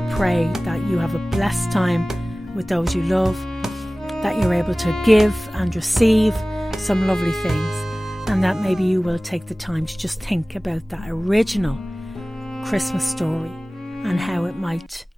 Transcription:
Already playing: A#1 A#2 A#3 C#4 D#4 F4 A#4
0.16 F4, cajon bass
0.54 A#3 C#4, cajon slap
0.74 cajon slap
0.94 C#4
1.14 cajon slap
1.31 A#1 F3 F4, cajon bass
1.71 C#4, cajon slap
2.08 A#1 C#4, cajon slap
2.47 F2 A#3
2.84 C#2 C#3 C#4, cajon bass, cajon slap
3.22 C#4 F4, cajon bass
3.62 G#3, cajon slap
3.84 cajon slap
3.99 D#4
4.03 C#4
4.23 cajon slap
4.39 C#2 G#2, cajon bass
4.76 C#4 F4
4.81 cajon slap
5.16 C#2 C#4, cajon slap
5.56 D#2 G#3
5.94 G#1 G#2 D#4, cajon bass, cajon slap
6.34 D#4, cajon bass, cajon slap
6.72 G#3 G#4, cajon slap
7.13 C4
7.31 cajon slap
7.48 G#1 D#3 C5, cajon bass
7.88 C4, cajon slap
8.27 G#1 D#4 G#4, cajon slap
8.66 D#2 G#3
8.81 F#4
9.04 G#2 C5
9.81 C5
10.21 C4
10.98 G#3
11.37 A#3
11.76 G#2
12.15 A#2 C4 G#4
12.93 G#4
13.30 F#4
13.74 C#4
14.08 F#3

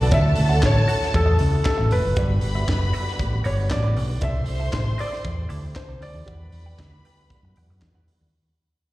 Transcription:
Already playing: D3 A3 B3 F#4 D5
0.00 B1
0.11 D2 D3 A3 C#4 E4 F#4 A4 C#5 E5 A5, kick, closed hi-hat
0.24 muted clean electric guitar stroke
0.35 D2, muted clean electric guitar stroke, open hi-hat
0.49 F#4 C#5 F#5
0.62 A1 C#5, kick, snare, clap, closed hi-hat
0.76 muted clean electric guitar stroke
0.88 F#4 C#5 F#5, open hi-hat
1.00 muted clean electric guitar stroke, snare
1.14 E2 A4, muted clean electric guitar stroke, kick, closed hi-hat
1.26 F#4 C#5 E5
1.39 C#2, muted clean electric guitar stroke, open hi-hat
1.51 muted clean electric guitar stroke
1.65 A4, muted clean electric guitar stroke, kick, snare, clap, closed hi-hat
1.78 A1 F#4 C#5 E5
1.91 F1 B4, open hi-hat
2.05 F#1, muted clean electric guitar stroke
2.16 G1 G3 B3 F#4 G4 B4 D5 B5, kick, closed hi-hat
2.30 muted clean electric guitar stroke
2.41 G1, muted clean electric guitar stroke, open hi-hat
2.55 F#4 B4 E5
2.68 F#1, kick, snare, clap, closed hi-hat
2.81 muted clean electric guitar stroke
2.93 F#4 B4 E5, open hi-hat
3.07 muted clean electric guitar stroke, snare
3.19 A1, kick, closed hi-hat
3.32 muted clean electric guitar stroke
3.44 G1 F#4 B4 C#5 D5, open hi-hat
3.58 muted clean electric guitar stroke
3.70 A1 D5, muted clean electric guitar stroke, kick, snare, clap, closed hi-hat
3.83 F#4 B4 D5
3.96 B1, muted clean electric guitar stroke, open hi-hat
4.09 muted clean electric guitar stroke
4.21 C2 A3 C4 E4 A4 C5 D5 E5 C6, kick, closed hi-hat
4.35 muted clean electric guitar stroke
4.46 C2, muted clean electric guitar stroke, open hi-hat
4.60 E4 A4 E5
4.73 A1, kick, snare, clap, closed hi-hat
4.86 muted clean electric guitar stroke
4.98 E4 A4 D5 E5, open hi-hat
5.12 muted clean electric guitar stroke, snare
5.24 E2, kick, closed hi-hat
5.37 muted clean electric guitar stroke
5.49 D2 E4 A4 D5, open hi-hat
5.63 muted clean electric guitar stroke
5.75 C5, muted clean electric guitar stroke, kick, snare, clap, closed hi-hat
5.89 C2 E4 A4 D5
6.00 D2 D5, open hi-hat
6.14 D#2, muted clean electric guitar stroke
6.26 E2 G3 B3 F#4 G4 B4 D5 F#5 B5, kick, closed hi-hat
6.40 muted clean electric guitar stroke
6.52 E2, muted clean electric guitar stroke, open hi-hat
6.66 G4 D5 G5
6.79 D2, kick, snare, clap, closed hi-hat
6.92 muted clean electric guitar stroke
7.05 G4 D5 G5, open hi-hat
7.18 muted clean electric guitar stroke
7.30 kick, closed hi-hat
7.43 F#2, muted clean electric guitar stroke
7.56 E2 G4 D5 F#5, open hi-hat
7.70 F#2, muted clean electric guitar stroke
7.82 E3, muted clean electric guitar stroke, kick, snare, clap, closed hi-hat
7.95 E2 G4 D5 F#5
8.08 muted clean electric guitar stroke, open hi-hat
8.21 D#2, muted clean electric guitar stroke

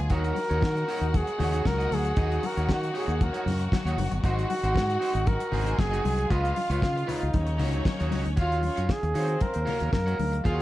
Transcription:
Already playing: G#4 G#5
0.00 D2, muted clean electric guitar stroke
0.10 D#2 D#3 A#3 C#4 D#4 F#4 A#4 C#5 F#5, kick, closed hi-hat
0.24 closed hi-hat
0.35 muted clean electric guitar stroke, open hi-hat, muted conga
0.50 D#2 D#4 F#4 C#5, closed hi-hat
0.61 D#3, muted clean electric guitar stroke, kick, snare, high conga
0.77 muted clean electric guitar stroke, closed hi-hat
0.88 D#4 F#4 C#5, open hi-hat
1.01 D#2, muted clean electric guitar stroke, closed hi-hat
1.14 G#4, muted clean electric guitar stroke, kick, closed hi-hat, muted conga
1.27 muted clean electric guitar stroke, closed hi-hat
1.39 D#2 D#4 F#4 C#5, open hi-hat, muted conga, low conga
1.52 D#4 F#4 C#5, closed hi-hat
1.65 C#2 A#4, muted clean electric guitar stroke, kick, snare, high conga
1.78 D#4 F#4 D#5, closed hi-hat
1.91 D2 G#4, muted clean electric guitar stroke, open hi-hat, high conga
2.05 muted clean electric guitar stroke, closed hi-hat
2.17 D#2 D#4 F#4 D#5, kick, closed hi-hat
2.32 closed hi-hat
2.43 A#4, muted clean electric guitar stroke, open hi-hat, muted conga
2.57 D#2 D#4 F#4 C#5, closed hi-hat
2.69 D#3 F#4, muted clean electric guitar stroke, kick, snare, high conga
2.82 muted clean electric guitar stroke, closed hi-hat
2.94 D#4 F#4 G#4 C#5, open hi-hat
3.08 D#2, muted clean electric guitar stroke, closed hi-hat
3.20 A#4, muted clean electric guitar stroke, kick, closed hi-hat, muted conga
3.33 D#4 F#4 C#5, closed hi-hat
3.46 F#2, muted clean electric guitar stroke, open hi-hat, muted conga, low conga
3.60 muted clean electric guitar stroke, closed hi-hat
3.72 muted clean electric guitar stroke, kick, snare, high conga
3.85 D#2 D#4 F#4 C#5, closed hi-hat
3.98 F#1, muted clean electric guitar stroke, open hi-hat, high conga
4.11 G1, muted clean electric guitar stroke, closed hi-hat
4.24 G#1 G#3 C4 D#4 F#4 C5 F#5, kick, closed hi-hat
4.39 closed hi-hat
4.49 muted clean electric guitar stroke, open hi-hat, muted conga
4.63 G#1 D#4 F#4 C5, closed hi-hat
4.74 G#2, muted clean electric guitar stroke, kick, snare, high conga
4.90 muted clean electric guitar stroke, closed hi-hat
5.00 D#4 F#4 C5, open hi-hat
5.14 G#1, muted clean electric guitar stroke, closed hi-hat
5.26 A#4, muted clean electric guitar stroke, kick, closed hi-hat, muted conga
5.40 muted clean electric guitar stroke, closed hi-hat
5.52 G#1 D#4 F#4 G#4 C5 G#5, open hi-hat, low conga
5.66 D#4 F#4 C5, closed hi-hat
5.79 F#1 G#4, muted clean electric guitar stroke, kick, snare, high conga
5.91 D#4 F#4 D#5, closed hi-hat
6.04 C2, muted clean electric guitar stroke, open hi-hat, high conga
6.17 muted clean electric guitar stroke, closed hi-hat
6.30 C#2 C#3 G#3 B3 F4 B4 D#5 F5, kick, closed hi-hat
6.45 closed hi-hat
6.56 muted clean electric guitar stroke, open hi-hat, muted conga
6.70 C#2 F4 B4 C#5, closed hi-hat
6.82 C#3, muted clean electric guitar stroke, kick, snare, high conga
6.96 muted clean electric guitar stroke, closed hi-hat
7.06 D#4 F4 B4 C#5, open hi-hat, low conga
7.21 C#2, muted clean electric guitar stroke, closed hi-hat
7.33 D#2 F#3 A#3 C#4 D#4 C#5, muted clean electric guitar stroke, kick, closed hi-hat, muted conga
7.47 muted clean electric guitar stroke, closed hi-hat
7.58 C#2 D#4 F#4 C#5, open hi-hat, low conga
7.73 D#4 F#4 C#5, closed hi-hat
7.85 muted clean electric guitar stroke, kick, snare, high conga
7.99 D#2 D#4 F#4 C#5, closed hi-hat
8.11 C#2 D#4 F#4 C#5, open hi-hat, high conga
8.25 D2, muted clean electric guitar stroke, closed hi-hat
8.36 D#2 C#3 D#3 F#3 F4 F#4 C#5 F5, kick, closed hi-hat
8.42 F4
8.52 closed hi-hat
8.62 C#4 C#5, muted clean electric guitar stroke, open hi-hat, muted conga
8.76 F#2 F#4 C#5 F5, closed hi-hat
8.88 G#4, muted clean electric guitar stroke, kick, snare, high conga
9.03 D#2, muted clean electric guitar stroke, closed hi-hat
9.14 D#3 C4 F#4 C5 C#5 F5, open hi-hat
9.28 muted clean electric guitar stroke, closed hi-hat
9.40 A#4, muted clean electric guitar stroke, kick, closed hi-hat, muted conga
9.53 D#2, muted clean electric guitar stroke, closed hi-hat
9.65 F#4 C#5 F5, open hi-hat, muted conga, low conga
9.70 A#3 A#4
9.78 D#2 F#4 C#5 F5, closed hi-hat
9.93 F#2 A#4, kick, snare, high conga
10.06 F#4 C#5 F#5, closed hi-hat
10.18 D2, muted clean electric guitar stroke, open hi-hat, high conga
10.32 muted clean electric guitar stroke, closed hi-hat
10.44 D#2 F4 F#4 G#4 C#5 F5 F#5, kick, closed hi-hat

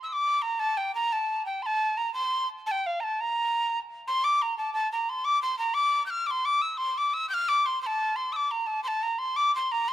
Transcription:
0.03 E6
0.08 E6
0.13 D6
0.42 A#5
0.59 A5
0.77 G5
0.95 A#5
1.13 A5
1.46 G5
1.62 A5 C6
1.97 A#5
2.14 C6
2.67 A5
2.71 G5
2.86 F5
3.00 A5 A#5
3.21 A#5
4.08 C6
4.24 D6
4.42 A#5
4.58 A5
4.74 A5
4.92 A#5
5.09 C6
5.25 D6
5.42 C6
5.59 A#5
5.74 D6
6.06 G6
6.10 F6
6.27 D6
6.31 C6
6.45 D6
6.62 E6
6.78 C6
6.98 D6
7.14 E6
7.29 G6
7.34 F6
7.49 D6
7.66 C6
7.82 C6
7.86 A5
8.16 C6
8.33 D6 E6
8.51 A#5
8.67 A5
8.83 C6
8.88 A5
9.03 A#5
9.19 C6
9.36 D6
9.55 C6
9.72 A#5
9.88 C6

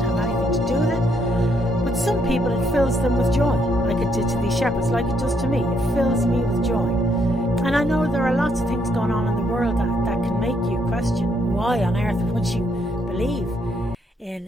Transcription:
Already playing: A#1 A#2 A#3 D#4 F4 A#4 C#5 F5

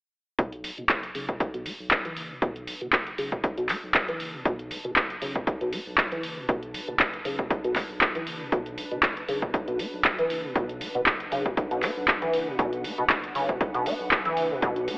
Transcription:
0.39 B1 B2 D4, kick, closed hi-hat
0.52 closed hi-hat
0.64 B3 B4, open hi-hat
0.78 F#1 B2, closed hi-hat
0.89 B2, kick, clap, closed hi-hat
1.03 closed hi-hat
1.15 B1 C#3, open hi-hat
1.29 B2, kick, closed hi-hat
1.40 B1, kick, closed hi-hat
1.54 B2, closed hi-hat
1.66 B3, open hi-hat
1.80 B1
1.91 A5, kick, clap, closed hi-hat
2.05 E3, closed hi-hat
2.17 F#1, open hi-hat
2.30 B2
2.42 B1 B2, kick, closed hi-hat
2.56 closed hi-hat
2.67 B3, open hi-hat
2.81 F#1 B2, closed hi-hat
2.93 B2, kick, clap, closed hi-hat
3.07 closed hi-hat
3.18 B1 C#3, open hi-hat
3.32 B2, kick, closed hi-hat
3.44 B1, kick, closed hi-hat
3.57 B2, closed hi-hat
3.69 B3, clap, open hi-hat
3.83 B1
3.94 kick, clap, closed hi-hat
4.08 E3, closed hi-hat
4.20 F#1, open hi-hat
4.34 B2
4.45 B1 B2, kick, closed hi-hat
4.59 closed hi-hat
4.71 B3, open hi-hat
4.85 F#1 B2, closed hi-hat
4.96 B2, kick, clap, closed hi-hat
5.10 closed hi-hat
5.22 B1 C#3, open hi-hat
5.35 B2, kick
5.47 B1, kick, closed hi-hat
5.61 B2, closed hi-hat
5.73 B3, open hi-hat
5.86 B1
5.98 kick, clap, closed hi-hat
6.12 E3, closed hi-hat
6.23 F#1, open hi-hat
6.37 B2
6.49 B1 B2, kick, closed hi-hat
6.63 closed hi-hat
6.74 B3, open hi-hat
6.88 F#1 B2, closed hi-hat
7.00 B2, kick, clap, closed hi-hat
7.13 closed hi-hat
7.25 B1 C#3, open hi-hat
7.39 B2, kick, closed hi-hat
7.50 B1, kick, closed hi-hat
7.64 B2, closed hi-hat
7.76 B3, kick, clap, open hi-hat
7.90 B1
8.01 kick, clap, closed hi-hat
8.15 E3, closed hi-hat
8.27 F#1, open hi-hat
8.41 B2
8.52 B1 B2, kick, closed hi-hat
8.66 closed hi-hat
8.78 B3, open hi-hat
8.91 F#1 B2, closed hi-hat
9.03 B2, kick, clap, closed hi-hat
9.17 closed hi-hat
9.28 B1 C#3, open hi-hat
9.42 B2, kick
9.54 B1, kick, closed hi-hat
9.68 B2, closed hi-hat
9.79 B3, open hi-hat
9.93 B1
10.05 F#5, kick, clap, closed hi-hat
10.18 E3, closed hi-hat
10.30 F#1, open hi-hat
10.44 B2
10.55 B1 B2, kick, closed hi-hat
10.69 closed hi-hat
10.81 B3, open hi-hat
10.95 F#1 B2, closed hi-hat
11.06 B2, kick, clap, closed hi-hat
11.20 closed hi-hat
11.32 B1 C#3, open hi-hat
11.46 B2, kick, closed hi-hat
11.57 B1, kick, closed hi-hat
11.71 B2, closed hi-hat
11.83 B3, clap, open hi-hat
11.97 B1
12.08 kick, clap, closed hi-hat
12.22 E3, closed hi-hat
12.34 F#1, open hi-hat
12.47 B2
12.59 B1 B2, kick, closed hi-hat
12.73 closed hi-hat
12.84 B3, open hi-hat
12.98 F#1 B2, closed hi-hat
13.10 B2, kick, clap, closed hi-hat
13.24 closed hi-hat
13.35 B1 C#3, open hi-hat
13.49 B2, kick, closed hi-hat
13.61 B1, kick, closed hi-hat
13.74 B2, closed hi-hat
13.86 B3, open hi-hat
14.00 B1
14.11 kick, clap, closed hi-hat
14.25 E3, closed hi-hat
14.37 F#1, open hi-hat
14.51 B2
14.62 B1 B2, kick, closed hi-hat
14.76 closed hi-hat
14.88 B3, open hi-hat

